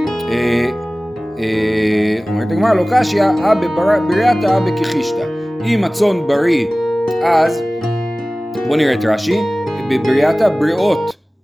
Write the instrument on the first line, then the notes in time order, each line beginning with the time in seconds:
steel-string acoustic guitar
0.04 E2 G#4
0.42 B3
1.16 D#2
1.53 E2
1.90 F#2
2.26 G#2
2.63 F4
2.99 D#3 D#4
3.37 F2 D#4
3.76 F#2
4.12 G#2 F4
4.48 A#2 A#4
4.86 F4
5.22 D#3
5.60 A#2
5.97 A#4
6.34 A#3
6.71 A#4
7.08 F#4
7.45 F4
7.81 A#2 F4
8.19 D4
8.55 A#3 F#4
8.92 G#2
9.31 A#4
9.66 D#3 G#4
10.04 G#4
10.78 A#4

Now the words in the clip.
אה, אה, אומרת הגמרא, לא קשיא, אה בבריאתא אה בכיחישתא. אם הצאן בריא, אז, בוא נראה את רש"י, בבריאתא בריאות